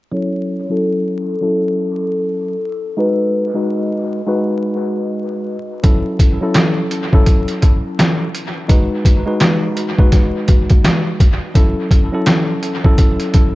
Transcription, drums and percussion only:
5.84 kick, closed hi-hat
6.19 kick, closed hi-hat
6.54 snare, closed hi-hat
6.91 closed hi-hat
7.13 kick
7.26 kick, closed hi-hat
7.48 closed hi-hat
7.62 kick, closed hi-hat
7.99 snare, closed hi-hat
8.35 closed hi-hat
8.69 kick, closed hi-hat
9.05 kick, closed hi-hat
9.40 snare, closed hi-hat
9.77 closed hi-hat
9.99 kick
10.12 kick, snare, closed hi-hat
10.48 kick, closed hi-hat
10.70 kick, closed hi-hat
10.84 snare, closed hi-hat
11.20 kick, closed hi-hat
11.55 kick, closed hi-hat
11.91 kick, closed hi-hat
12.26 snare, closed hi-hat
12.63 closed hi-hat
12.84 kick
12.98 kick, closed hi-hat
13.20 closed hi-hat
13.34 kick, closed hi-hat

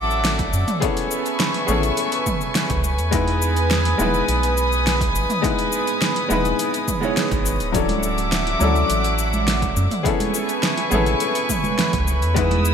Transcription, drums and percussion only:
0.11 cabasa
0.25 snare, open hi-hat, cabasa
0.39 kick, open hi-hat, cabasa
0.53 cabasa
0.68 mid tom, open hi-hat, cabasa
0.82 kick, open hi-hat, cabasa
0.97 open hi-hat, cabasa
1.11 cabasa
1.26 open hi-hat, cabasa
1.40 snare, open hi-hat, cabasa
1.54 open hi-hat
1.68 mid tom, cabasa
1.83 open hi-hat, cabasa
1.97 open hi-hat, cabasa
2.12 open hi-hat, cabasa
2.26 kick, mid tom, cabasa
2.41 cabasa
2.55 snare, open hi-hat, cabasa
2.70 kick, open hi-hat, cabasa
2.84 cabasa
2.99 open hi-hat, cabasa
3.13 kick, open hi-hat, cabasa
3.28 open hi-hat
3.42 cabasa
3.57 open hi-hat, cabasa
3.71 snare, open hi-hat, cabasa
3.85 open hi-hat
4.00 mid tom, cabasa
4.14 cabasa
4.29 open hi-hat, cabasa
4.43 open hi-hat, cabasa
4.57 cabasa
4.72 cabasa
4.87 snare, open hi-hat, cabasa
5.01 kick, open hi-hat, cabasa
5.15 cabasa
5.30 mid tom, open hi-hat, cabasa
5.44 kick, open hi-hat, cabasa
5.59 open hi-hat, cabasa
5.72 cabasa
5.87 open hi-hat, cabasa
6.02 snare, open hi-hat, cabasa
6.16 open hi-hat
6.31 mid tom, cabasa
6.45 open hi-hat, cabasa
6.59 open hi-hat, cabasa
6.74 open hi-hat, cabasa
6.88 kick, mid tom, cabasa
7.03 cabasa
7.17 snare, open hi-hat, cabasa
7.31 kick, open hi-hat, cabasa
7.46 cabasa
7.60 open hi-hat, cabasa
7.74 kick, open hi-hat, low conga, cabasa
7.89 open hi-hat, high conga
8.03 cabasa
8.18 open hi-hat, cabasa
8.32 snare, open hi-hat, cabasa
8.47 open hi-hat, high bongo
8.61 mid tom, high conga, cabasa
8.76 cabasa
8.90 open hi-hat, cabasa
9.04 open hi-hat, cabasa
9.19 cabasa
9.33 high conga, cabasa
9.48 snare, open hi-hat, cabasa
9.62 kick, open hi-hat, cabasa
9.77 cabasa
9.91 mid tom, open hi-hat, high bongo, cabasa
10.05 kick, open hi-hat, low conga, cabasa
10.20 open hi-hat, high conga, cabasa
10.34 high bongo, cabasa
10.49 open hi-hat, cabasa
10.63 snare, open hi-hat, cabasa
10.77 open hi-hat, high bongo
10.92 mid tom, high conga, cabasa
11.06 open hi-hat, cabasa
11.20 open hi-hat, cabasa
11.35 open hi-hat, cabasa
11.50 kick, mid tom, cabasa
11.64 high conga, cabasa
11.79 snare, open hi-hat, low conga, cabasa
11.93 kick, open hi-hat, cabasa
12.08 cabasa
12.22 open hi-hat, high bongo, cabasa
12.36 kick, open hi-hat, low conga, cabasa
12.51 open hi-hat, high conga
12.65 cabasa

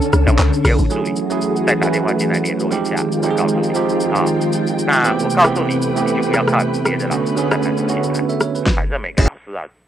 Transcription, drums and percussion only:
0.02 shaker
0.13 cross-stick, shaker
0.28 shaker
0.39 clap, shaker
0.53 shaker
0.65 cross-stick, open hi-hat, shaker
0.78 shaker
0.90 shaker
1.05 shaker
1.16 shaker
1.30 shaker
1.41 shaker
1.56 shaker
1.68 shaker
1.82 shaker
1.93 shaker
2.08 shaker
2.19 shaker
2.34 shaker
2.45 shaker
2.60 shaker
2.72 shaker
2.85 shaker
2.97 shaker
3.12 shaker
3.23 shaker
3.37 shaker
3.48 shaker
3.63 shaker
3.75 shaker
3.89 shaker
4.00 shaker
4.15 shaker
4.27 shaker
4.41 shaker
4.53 shaker
4.67 shaker
4.79 shaker
4.93 shaker
5.04 shaker
5.19 shaker
5.30 shaker
5.44 cross-stick, shaker
5.56 shaker
5.71 shaker
5.82 shaker
5.97 shaker
6.08 shaker
6.23 shaker
6.34 cross-stick, shaker
6.48 cross-stick, shaker
6.60 shaker
6.74 shaker
6.85 cross-stick, shaker
7.00 shaker
7.11 shaker
7.26 shaker
7.37 shaker
7.51 cross-stick, shaker
7.63 shaker
7.77 shaker
7.89 shaker
8.03 shaker
8.15 shaker
8.29 shaker
8.41 cross-stick, shaker
8.55 shaker
8.66 kick, snare
9.18 kick, crash, shaker

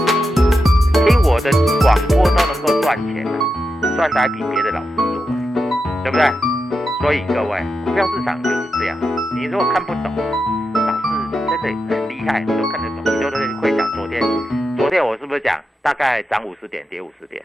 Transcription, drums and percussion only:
0.08 cross-stick, clap, shaker
0.23 shaker
0.37 kick, closed hi-hat, shaker
0.52 cross-stick, shaker
0.66 kick, shaker
0.81 shaker
0.94 cross-stick, closed hi-hat, shaker
1.10 kick, shaker
1.23 shaker
1.38 shaker
1.52 closed hi-hat, shaker
1.67 shaker
1.81 kick, shaker
1.96 cross-stick, shaker
2.10 kick, closed hi-hat, shaker
2.25 kick, cross-stick, shaker
2.39 cross-stick, clap, shaker
2.54 shaker
2.67 closed hi-hat, shaker
2.82 cross-stick, shaker

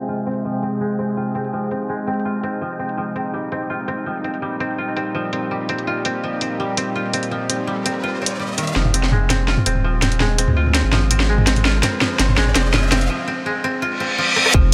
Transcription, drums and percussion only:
0.27 closed hi-hat
0.29 closed hi-hat
0.31 closed hi-hat
0.34 closed hi-hat
0.63 closed hi-hat
1.35 closed hi-hat
1.44 closed hi-hat
1.71 closed hi-hat
2.07 closed hi-hat
2.13 closed hi-hat
2.20 closed hi-hat
2.44 closed hi-hat
2.89 closed hi-hat
3.16 closed hi-hat
3.52 closed hi-hat
3.88 closed hi-hat
4.24 closed hi-hat
4.34 closed hi-hat
4.60 closed hi-hat
4.97 closed hi-hat
5.33 closed hi-hat
5.69 closed hi-hat
5.78 closed hi-hat
6.05 closed hi-hat
6.41 closed hi-hat
6.77 closed hi-hat
7.13 closed hi-hat
7.23 closed hi-hat
7.50 closed hi-hat
7.86 closed hi-hat
8.26 closed hi-hat
8.58 closed hi-hat
8.67 closed hi-hat
8.76 snare
8.85 mid tom
8.94 closed hi-hat
9.03 snare
9.12 mid tom
9.30 snare, closed hi-hat, mid tom
9.48 snare
9.58 mid tom
9.66 closed hi-hat
9.76 mid tom
10.02 snare, closed hi-hat, mid tom
10.12 closed hi-hat
10.20 snare, mid tom
10.38 closed hi-hat
10.48 mid tom
10.66 mid tom
10.75 snare, closed hi-hat
10.93 snare, mid tom
11.11 closed hi-hat, mid tom
11.20 snare
11.38 mid tom
11.47 snare, closed hi-hat
11.56 closed hi-hat, mid tom
11.65 snare
11.83 snare, closed hi-hat, mid tom
12.01 snare, mid tom
12.19 snare, closed hi-hat
12.29 mid tom
12.37 snare
12.47 mid tom
12.55 snare, closed hi-hat
12.74 snare, mid tom
12.92 snare, closed hi-hat, mid tom
13.01 closed hi-hat
14.36 cross-stick
14.46 cross-stick
14.54 kick

